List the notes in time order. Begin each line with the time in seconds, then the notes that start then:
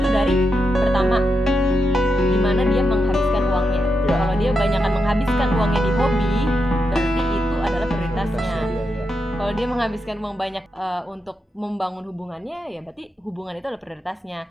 Already playing: F#1 F#3 C#4 F#4 C#5
0.04 C#5
0.27 F#1 F#3
0.52 B3
0.75 C#5
1.00 F#4
1.46 C#4
1.70 F#3
1.95 B4
2.18 F#3
2.66 C#4
2.90 F#3
3.14 D4
3.38 B3
3.85 D4
4.09 F#1 E3
4.32 G#3
4.56 E5
4.80 G#4
5.28 B3
5.52 E3
5.76 B4
5.99 G#4
6.47 B3
6.71 E3
6.96 E4
7.19 B3
7.67 B4
7.90 F#1 E3
8.14 A3
8.38 E5
8.63 A4
9.09 B3
9.33 E3
9.58 B4
9.81 A4
10.28 B3
10.52 E3
10.76 E4
11.00 E3
11.23 B4
11.48 B3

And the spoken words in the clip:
Itu dari pertama di mana dia menghabiskan uangnya. Ya. Kalau dia banyakkan menghabiskan uangnya di hobi, berarti itu adalah prioritasnya. dia ya Kalau dia menghabiskan uang banyak eh, untuk membangun hubungannya, ya berarti hubungan itu adalah prioritasnya.